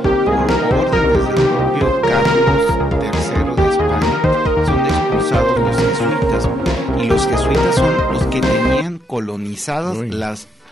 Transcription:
<<
  \new Staff \with { instrumentName = "Analog synth lead" } { \time 4/4 \key c \phrygian \tempo 4 = 136 g'8 aes'8 bes'8 c''8 bes'8 g'4. | c''8 bes'2. r8 | g'8 aes'8 bes'8 c''8 bes'8 g'4. | c''8 bes'2. r8 |
g'8 aes'8 bes'8 c''4 r8 c''4 | }
  \new Staff \with { instrumentName = "Synth pluck" } { \time 4/4 \key c \phrygian ees16 g'16 ees''16 ees16 g'16 ees''16 ees16 g'16 ees''16 ees16 g'16 ees''16 ees16 g'16 ees''16 ees16 | aes'16 r16 f16 aes'16 r16 f16 aes'16 f''16 f16 aes'16 f''16 f16 aes'16 f''16 f16 aes'16 | ees16 g'16 ees''16 ees16 g'16 ees''16 ees16 g'16 ees''16 ees16 g'16 ees''16 ees16 g'16 ees''16 ees16 | f'16 r16 des16 f'16 r16 des16 f'16 des''16 des16 f'16 des''16 des16 f'16 des''16 des16 f'16 |
ees16 g'16 ees''16 ees16 g'16 ees''16 ees16 g'16 ees''16 ees16 g'16 ees''16 ees16 g'16 ees''16 ees16 | }
  \new Staff \with { instrumentName = "Analog polysynth" } { \time 4/4 \key c \phrygian <c' ees' bes'>8 <c' ees' bes'>8. r16 <c' ees' g'>8. r16 <c' ees' bes'>8 r16 <c' ees' f'>8 r16 | <des' f' aes'>8 <des' f' g'>8. r16 <des' f' aes'>8. r16 <des' f' aes'>8 r16 <des' f' aes'>8 r16 | bes8 <bes ees' f'>8. r16 <bes ees' g'>8. r16 <bes ees' g'>8 r16 <bes ees' g'>8 r16 | <c' des' bes'>8 <c' des' bes'>8. r16 <c' des' bes'>8. r16 <c' des' bes'>8 r16 <c' des' bes'>8 r16 |
<c' ees' bes'>8 <c' ees' bes'>8. r16 <c' ees' bes'>8. r16 <c' ees' bes'>8 r16 <c' ees' g'>8 r16 | }
  \new Staff \with { instrumentName = "Analog synth pad" } { \time 4/4 \key c \phrygian <c g bes ees'>1 | <des aes des' f'>1 | <ees ees' g' bes'>1 | <des bes c''>1 |
<c g bes ees'>1 | }
  \new Staff \with { instrumentName = "Analog synth bass" } { \clef bass \time 4/4 \key c \phrygian c,16 r16 c,16 c,16 c,16 r16 c16 r8 c,16 c,16 r16 c,16 r16 c,16 r16 | des,16 r16 des,16 des,16 des,16 r16 des16 r8 des,16 des,16 r16 ees,16 r16 ees,16 r16 | ees,16 r16 ees,16 ees,16 ees,16 r16 ees16 r8 ees,16 ees,16 r16 ees,16 r16 aes,,16 r16 | bes,,16 r16 bes,,16 bes,,16 bes,,16 r16 bes,16 r8 bes,,16 bes,,16 r16 c,16 r16 c,16 r16 |
c,16 r16 c,16 c,16 c,16 r16 c16 r8 c,16 c,16 r16 c,16 r16 c,16 r16 | }
  \new DrumStaff \with { instrumentName = "Drums" } \drummode { \time 4/4 bd4 sn8 bd8 bd8 bd8 sn4 | bd4 sn8 bd8 bd8 bd8 sn8 bd8 | bd4 sn8 bd8 bd8 bd8 sn4 | bd4 sn4 bd8 bd8 sn4 |
bd4 sn8 bd8 bd8 bd8 sn4 | }
>>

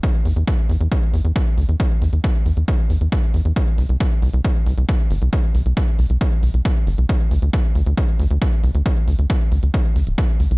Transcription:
<<
  \new Staff \with { instrumentName = "Analog synth bass" } { \clef bass \time 4/4 \key c \major \tempo 4 = 136 r8 e,16 e,16 r8 e,16 e,16 r8 e,16 e,16 r8 d,16 e,16 | r8 e,16 e,16 r8 e,16 e,16 r8 e,16 e,16 r8 e,16 e,16 | r8 c,16 c,16 r8 c,16 c,16 r8 c,16 c,16 r8 g,,16 c,16 | r8 c,16 c,16 r8 c,16 c,16 r8 c,16 c,16 r8 g,,16 c,16 |
r8 d,16 d,16 r8 d,16 d,16 r8 d,16 d,16 r8 c,16 d,16 | r8 d,16 d,16 r8 d,16 d,16 r8 d,16 d,,16 r8 d,16 c,16 | }
  \new DrumStaff \with { instrumentName = "Drums" } \drummode { \time 4/4 <hh bd>16 hh16 hho16 hh16 <hh bd>16 hh16 hho16 hh16 <hh bd>16 hh16 hho16 hh16 <hh bd>16 hh16 hho16 hh16 | <hh bd>16 hh16 hho16 hh16 <hh bd>16 hh16 hho16 hh16 <hh bd>16 hh16 hho16 hh16 <hh bd>16 hh16 hho16 hh16 | <hh bd>16 hh16 hho16 hh16 <hh bd>16 hh16 hho16 hh16 <hh bd>16 hh16 hho16 hh16 <hh bd>16 hh16 hho16 hh16 | <hh bd>16 hh16 hho16 hh16 <hh bd>16 hh16 hho16 hh16 <hh bd>16 hh16 hho16 hh16 <hh bd>16 hh16 hho16 hh16 |
<hh bd>16 hh16 hho16 hh16 <hh bd>16 hh16 hho16 hh16 <hh bd>16 hh16 hho16 hh16 <hh bd>16 hh16 hho16 hh16 | <hh bd>16 hh16 hho16 hh16 <hh bd>16 hh16 hho16 hh16 <hh bd>16 hh16 hho16 hh16 <hh bd>16 hh16 hho16 hh16 | }
>>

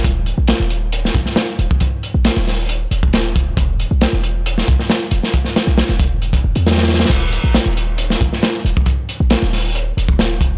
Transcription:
<<
  \new Staff \with { instrumentName = "808-style bass" } { \clef bass \time 4/4 \key fes \lydian \tempo 4 = 136 ees,,8. bes,,16 r16 ees,,4~ ees,,16 bes,,16 r8. ees,,16 r16 | r8. bes,,16 r16 ees,,4~ ees,,16 ees,,4. | e,,8. b,,16 r16 e,,4~ e,,16 b,,16 r8. e,,16 r16 | r8. b,,16 r16 e,,4~ e,,16 e,,16 e,4~ e,16 |
ees,,8. bes,,16 r16 ees,,4~ ees,,16 bes,,16 r8. ees,,16 r16 | r8. bes,,16 r16 ees,,4~ ees,,16 ees,,4. | }
  \new DrumStaff \with { instrumentName = "Drums" } \drummode { \time 4/4 <hh bd>8 hh8 <hh sn>8 hh8 hh16 sn16 <hh bd>16 sn16 <hh sn>8 hh16 bd16 | <hh bd>8 hh8 <hh sn>16 sn16 <hho sn>8 hh8 hh16 bd16 <hh sn>8 <hh bd>8 | <hh bd>8 hh8 <hh sn>8 hh8 hh16 sn16 <hh bd>16 sn16 <hh sn>8 hh16 sn16 | <hh bd>16 sn16 <hh sn>8 <hh sn>16 sn16 <hh bd>8 hh16 <hh bd>8 hh16 <hh sn>32 <hh sn>32 <hh sn>32 <hh sn>32 <hh sn>32 <hh sn>32 <hh sn>32 <hh sn>32 |
<cymc hh bd>8 hh8 <hh sn>8 hh8 hh16 sn16 <hh bd>16 sn16 <hh sn>8 hh16 bd16 | <hh bd>8 hh8 <hh sn>16 sn16 <hho sn>8 hh8 hh16 bd16 <hh sn>8 <hh bd>8 | }
>>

